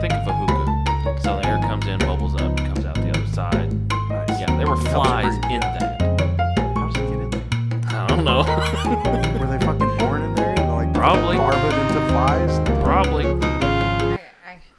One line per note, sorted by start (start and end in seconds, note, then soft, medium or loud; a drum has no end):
0.00 0.44 G#1 loud
0.10 0.29 F5 medium
0.10 high bongo medium
0.10 high conga soft
0.10 low conga medium
0.10 high timbale medium
0.10 claves medium
0.29 0.48 G#5 loud
0.29 high conga soft
0.29 low conga medium
0.48 1.37 C#2 medium
0.48 0.67 B5 loud
0.48 high bongo medium
0.48 low bongo medium
0.48 high conga medium
0.48 high timbale medium
0.48 low timbale medium
0.67 0.86 A5 medium
0.67 high conga medium
0.86 1.05 A#5 loud
0.86 high bongo medium
0.86 high conga soft
0.86 high timbale medium
0.86 claves medium
1.05 1.24 C#5 medium
1.05 high bongo soft
1.05 high conga soft
1.24 1.43 F5 medium
1.24 high bongo medium
1.24 high conga medium
1.24 high timbale medium
1.24 low timbale medium
1.43 1.96 G#1 loud
1.43 2.37 F3 medium
1.43 2.38 B3 soft
1.43 2.38 D#4 medium
1.43 1.62 G#5 medium
1.43 high timbale medium
1.43 claves medium
1.62 2.73 A#5 medium
1.62 high bongo medium
1.62 high conga soft
1.81 high bongo soft
1.81 high conga soft
1.81 high timbale medium
2.00 2.90 C#2 loud
2.00 high bongo medium
2.00 low bongo medium
2.00 high conga soft
2.00 high timbale loud
2.00 low timbale medium
2.00 claves medium
2.19 high bongo soft
2.19 high conga medium
2.38 2.56 F3 medium
2.38 2.64 B3 medium
2.38 2.64 D#4 medium
2.38 high bongo medium
2.38 high conga soft
2.38 high timbale medium
2.57 high conga soft
2.57 high timbale medium
2.57 claves medium
2.76 high bongo medium
2.76 high conga medium
2.76 low timbale medium
2.95 3.48 G#1 loud
2.95 3.13 F3 medium
2.95 3.13 B3 soft
2.95 3.13 D#4 medium
2.95 high conga soft
2.95 high timbale medium
3.14 high bongo medium
3.14 high conga soft
3.14 low conga medium
3.14 high timbale loud
3.14 claves medium
3.33 high conga soft
3.33 low conga medium
3.52 4.42 G#1 loud
3.52 high bongo medium
3.52 low bongo medium
3.52 high conga medium
3.52 high timbale medium
3.52 low timbale medium
3.71 high conga medium
3.90 4.09 C6 medium
3.90 high bongo medium
3.90 high conga soft
3.90 high timbale medium
3.90 claves medium
4.09 4.28 D#5 medium
4.09 high bongo soft
4.09 high conga soft
4.28 4.47 F#5 medium
4.28 high bongo medium
4.28 high conga medium
4.28 high timbale medium
4.28 low timbale medium
4.47 5.01 D#2 loud
4.47 5.39 F#3 medium
4.47 5.39 A#3 medium
4.47 5.39 C4 medium
4.47 4.66 A#5 medium
4.47 high timbale medium
4.47 claves medium
4.66 4.85 C6 loud
4.66 high bongo medium
4.66 high conga soft
4.85 5.04 D#5 medium
4.85 high bongo soft
4.85 high conga soft
4.85 high timbale medium
5.04 5.93 A#1 medium
5.04 5.23 F#5 medium
5.04 high bongo medium
5.04 low bongo medium
5.04 high conga soft
5.04 high timbale loud
5.04 low timbale medium
5.04 claves medium
5.23 5.42 A#5 loud
5.23 high bongo soft
5.23 high conga medium
5.43 5.61 G#5 medium
5.43 high bongo medium
5.43 high conga soft
5.43 high timbale medium
5.61 5.80 F#5 medium
5.61 high conga soft
5.61 high timbale medium
5.61 claves medium
5.80 5.99 F5 medium
5.80 high bongo medium
5.80 high conga medium
5.80 low timbale soft
5.99 6.53 F2 loud
5.99 6.25 C#3 medium
5.99 6.25 G#3 soft
5.99 6.26 C4 medium
5.99 6.19 D#5 medium
5.99 high conga soft
5.99 high timbale medium
6.19 6.38 C#5 medium
6.19 high bongo medium
6.19 high conga soft
6.19 low conga medium
6.19 high timbale medium
6.19 claves medium
6.38 6.57 F5 loud
6.38 high conga soft
6.56 7.46 A#1 medium
6.56 6.76 G#5 medium
6.56 high bongo medium
6.56 low bongo medium
6.56 high conga medium
6.56 high timbale medium
6.56 low timbale medium
6.76 7.29 C#6 loud
6.76 high conga medium
6.94 7.20 C#3 medium
6.94 7.20 G#3 medium
6.94 7.21 C4 medium
6.94 high bongo medium
6.94 high timbale loud
6.94 claves medium
7.14 high bongo soft
7.14 high conga soft
7.32 high bongo medium
7.32 high conga medium
7.32 high timbale medium
7.32 low timbale medium
7.51 8.05 A#2 loud
7.51 high timbale medium
7.51 claves medium
7.71 high bongo medium
7.71 high conga soft
7.90 high bongo soft
7.90 high conga soft
7.90 high timbale medium
8.09 8.98 D#2 loud
8.09 high bongo medium
8.09 low bongo medium
8.09 high conga soft
8.09 high timbale medium
8.09 low timbale medium
8.09 claves medium
8.28 8.47 C5 medium
8.28 8.47 C6 medium
8.28 high bongo soft
8.28 high conga medium
8.47 8.83 A#4 medium
8.47 8.83 D#5 medium
8.47 8.83 G5 medium
8.47 8.83 A#5 medium
8.47 high bongo medium
8.47 high timbale medium
8.65 high conga soft
8.65 high timbale medium
8.65 claves medium
8.85 9.05 G#4 medium
8.85 9.04 G#5 medium
8.85 high bongo medium
8.85 high conga medium
8.85 low timbale medium
9.04 9.57 A#1 medium
9.04 9.59 F3 medium
9.04 9.59 G3 medium
9.04 9.59 C#4 medium
9.04 9.58 G4 medium
9.04 9.58 C#5 medium
9.04 9.58 D#5 medium
9.04 9.58 G5 medium
9.04 high conga soft
9.04 high timbale medium
9.23 high bongo medium
9.23 high conga soft
9.23 low conga medium
9.23 high timbale loud
9.23 claves medium
9.42 high conga soft
9.42 low conga medium
9.61 10.51 G#1 loud
9.61 high bongo medium
9.61 low bongo medium
9.61 high conga medium
9.61 high timbale medium
9.61 low timbale medium
9.80 9.99 C5 medium
9.80 9.99 C6 loud
9.80 high conga medium
9.99 10.54 F#3 medium
9.99 10.54 A#3 medium
9.99 10.54 C4 medium
9.99 10.36 A#4 medium
9.99 10.35 A#5 loud
9.99 high bongo medium
9.99 high conga soft
9.99 high timbale loud
9.99 claves medium
10.18 high bongo soft
10.18 high conga soft
10.37 10.56 G#4 medium
10.37 10.56 C5 medium
10.37 10.56 D#5 medium
10.37 10.56 G#5 medium
10.37 high bongo medium
10.37 high conga medium
10.37 high timbale medium
10.37 low timbale medium
10.56 11.10 D#2 loud
10.56 11.10 G4 medium
10.56 11.10 C#5 medium
10.56 11.10 D#5 medium
10.56 11.10 G5 medium
10.56 high bongo medium
10.56 high timbale medium
10.56 claves medium
10.75 11.30 F3 soft
10.75 11.30 G3 soft
10.75 11.30 C#4 medium
10.75 high conga soft
10.94 low bongo medium
10.94 high conga soft
10.94 high timbale loud
11.14 12.03 G#1 loud
11.14 11.34 A#2 medium
11.14 11.35 D#4 medium
11.14 low bongo medium
11.14 high timbale loud
11.14 claves medium
11.33 11.50 C#3 medium
11.33 11.52 F#4 loud
11.33 low bongo medium
11.33 low timbale medium
11.51 11.69 C3 medium
11.51 11.83 C3 medium
11.51 11.83 C4 medium
11.51 11.70 F4 loud
11.51 11.83 C5 medium
11.51 high bongo medium
11.51 high conga soft
11.51 high timbale medium
11.69 12.29 C3 medium
11.69 12.30 D#4 loud
11.69 high conga soft
11.69 high timbale medium
11.69 claves medium
11.89 12.06 D#3 medium
11.89 12.06 D#4 medium
11.89 12.06 F#4 medium
11.89 high bongo medium
11.89 high conga medium
11.89 low timbale medium
12.09 12.62 D#2 loud
12.09 12.40 C3 medium
12.09 12.40 C4 medium
12.09 12.41 C5 medium
12.09 high conga soft
12.09 high timbale medium
12.27 12.45 G#2 medium
12.27 12.47 C4 medium
12.27 high bongo medium
12.27 high conga soft
12.27 low conga medium
12.27 high timbale medium
12.27 claves medium
12.46 12.66 G#2 medium
12.46 12.78 D#3 medium
12.46 12.69 C4 medium
12.46 12.78 D#4 medium
12.46 12.79 F#4 medium
12.46 high conga soft
12.65 13.56 C#2 medium
12.65 12.85 F#2 medium
12.65 12.87 A#3 medium
12.65 high bongo medium
12.65 low bongo medium
12.65 high conga medium
12.65 high timbale medium
12.65 low timbale medium
12.84 13.21 G#2 medium
12.84 13.17 C#3 medium
12.84 13.23 B3 medium
12.84 13.17 C#4 medium
12.84 13.17 C#5 medium
12.84 high conga medium
13.04 high bongo medium
13.04 high conga soft
13.04 high timbale medium
13.04 claves medium
13.21 13.30 A#2 medium
13.21 13.55 F3 medium
13.21 13.32 C#4 medium
13.21 13.55 F4 medium
13.21 13.55 G#4 medium
13.21 high bongo soft
13.21 high conga soft
13.40 13.59 B2 medium
13.40 13.60 D#4 medium
13.40 high bongo medium
13.40 high conga medium
13.40 high timbale medium
13.40 low timbale medium
13.59 14.15 G#1 loud
13.59 14.16 C#3 medium
13.59 13.77 C#3 medium
13.59 13.77 C#4 medium
13.59 14.16 F4 loud
13.59 13.78 C#5 medium
13.59 high timbale medium
13.59 claves medium
13.80 13.96 F3 medium
13.80 13.96 F4 medium
13.80 13.96 G#4 medium
13.80 high bongo medium
13.80 high conga soft
13.99 14.16 F3 medium
13.99 14.16 F4 medium
13.99 14.16 G#4 medium
13.99 high bongo soft
13.99 high conga soft
13.99 high timbale medium